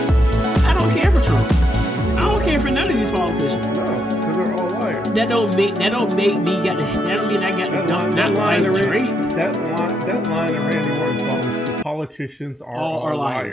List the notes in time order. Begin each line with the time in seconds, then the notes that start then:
Already playing: B2 C#4
0.09 A1 A3 B3 C#4 E4 A4 B4 E5, kick, closed hi-hat, ride, shaker
0.21 closed hi-hat, shaker
0.32 A1, open hi-hat, ride, shaker
0.44 A3 C#4 E4 B4 F#5, closed hi-hat, shaker
0.56 A1, kick, snare, closed hi-hat, ride, shaker
0.68 closed hi-hat, shaker
0.80 A2 A3 C#4 E4 B4 E5, snare, open hi-hat, ride, shaker
0.91 closed hi-hat, shaker
1.03 A1, kick, closed hi-hat, ride, shaker
1.15 A3 C#4 E4 B4 C#5, closed hi-hat, shaker
1.27 A1 A3 C#4 E4 B4 F#5, cross-stick, open hi-hat, ride, shaker
1.39 closed hi-hat, shaker
1.50 E2, kick, snare, closed hi-hat, ride, shaker
1.62 A3 C#4 E4 B4 F#5, cross-stick, closed hi-hat, shaker
1.74 A1 A3 C#4 E4 B4 F#5, open hi-hat, ride, shaker
1.86 closed hi-hat, shaker
1.98 A2 F#3 A3 C#4 F#4 C#5 F#5, closed hi-hat, impact
2.09 closed hi-hat
2.21 A3 C#4 F#4 C#5, closed hi-hat
2.33 A3 C#4 F#4 C#5 G#5, closed hi-hat
2.45 closed hi-hat
2.56 A3 C#4 F#4 C#5, closed hi-hat
2.68 A3 C#4 F#4 C#5 F#5, closed hi-hat
2.80 closed hi-hat
2.92 A3 C#4 F#4 G#4 C#5, closed hi-hat
3.04 A3 C#4 F#4 C#5 E5, closed hi-hat
3.15 A3 C#4 F#4 C#5, closed hi-hat
3.28 A3 C#4 F#4 C#5 A5, closed hi-hat
3.39 F#4, closed hi-hat
3.51 A3 C#4 F#4 C#5, closed hi-hat
3.63 A3 C#4 D4 F#4 C#5 G#5, closed hi-hat
3.75 closed hi-hat
3.87 A3 C#4 F#4 C#5 F#5, closed hi-hat
3.98 closed hi-hat
4.10 A3 C#4 F#4 C#5, closed hi-hat
4.22 A3 C#4 F#4 C#5 G#5, closed hi-hat
4.34 closed hi-hat
4.45 A3 C#4 F#4 C#5, closed hi-hat
4.58 A3 C#4 F#4 C#5 F#5, closed hi-hat
4.69 closed hi-hat
4.81 A3 C#4 F#4 C#5, closed hi-hat
4.93 A3 C#4 F#4 C#5 E5, closed hi-hat
5.04 A3 C#4 F#4 C#5, closed hi-hat
5.17 A3 C#4 F#4 C#5 A5, closed hi-hat
5.28 closed hi-hat
5.40 A3 C#4 F#4 C#5, closed hi-hat
5.52 A3 C#4 F#4 C#5 G#5, closed hi-hat
5.64 closed hi-hat
5.76 A2 A3 D4 F#4 D5 F#5, closed hi-hat
5.88 closed hi-hat
5.99 D3 A3 D4 F#4 D5, closed hi-hat
6.11 A3 D4 F#4 D5 A5, closed hi-hat
6.23 closed hi-hat
6.34 D3 A3 D4 F#4 D5, closed hi-hat
6.46 A3 D4 F#4 A4 D5 F#5, closed hi-hat
6.58 closed hi-hat
6.70 D3 A3 D4 F#4 D5, closed hi-hat
6.82 A3 D4 F#4 D5 E5, closed hi-hat
6.93 D3 A3 D4 F#4 D5, closed hi-hat
7.05 A3 D4 F#4 D5 F#5, closed hi-hat
7.17 closed hi-hat
7.29 D3 A3 D4 F#4 D5, closed hi-hat
7.41 A3 D4 F#4 D5 A5, closed hi-hat
7.53 closed hi-hat
7.65 A3 D4 F#4 D5 F#5, closed hi-hat
7.76 closed hi-hat
7.88 D3 A3 D4 F#4 D5, closed hi-hat
8.00 A3 D4 F#4 D5 A5, closed hi-hat
8.12 E4, closed hi-hat
8.23 D3 A3 D4 F#4 D5, closed hi-hat
8.36 A3 D4 F#4 D5 F#5, closed hi-hat
8.47 closed hi-hat
8.59 D3 A3 D4 F#4 D5, closed hi-hat
8.71 A3 D4 F#4 D5 E5, closed hi-hat
8.82 D3 A3 D4 F#4 D5, closed hi-hat
8.95 A3 D4 F#4 D5 F#5, closed hi-hat
9.06 closed hi-hat
9.18 D3 A3 D4 F#4 D5, closed hi-hat
9.30 A3 D4 F#4 D5 A5, closed hi-hat
9.42 closed hi-hat
9.54 B2 G#3 B3 E4 B4 E5, closed hi-hat
9.65 closed hi-hat
9.77 G#3 B3 E4 B4, closed hi-hat
9.89 G#3 B3 E4 B4 F#5, closed hi-hat
10.01 closed hi-hat
10.12 G#3 B3 E4 B4, closed hi-hat
10.24 G#3 B3 E4 B4 E5, closed hi-hat
10.36 closed hi-hat
10.48 G#3 B3 E4 B4, closed hi-hat
10.60 G#3 B3 E4 B4 D5, closed hi-hat
10.71 G#3 B3 E4 B4, closed hi-hat
10.84 G#3 B3 E4 B4 G#5, closed hi-hat
10.95 closed hi-hat
11.07 G#3 B3 E4 B4, closed hi-hat
11.19 G#3 B3 E4 B4 F#5, closed hi-hat
11.31 closed hi-hat
11.42 G#3 B3 E4 G#4 B4 E5, closed hi-hat
11.54 closed hi-hat
11.66 G#3 B3 E4 B4, closed hi-hat
11.78 G#3 B3 E4 B4 F#5, closed hi-hat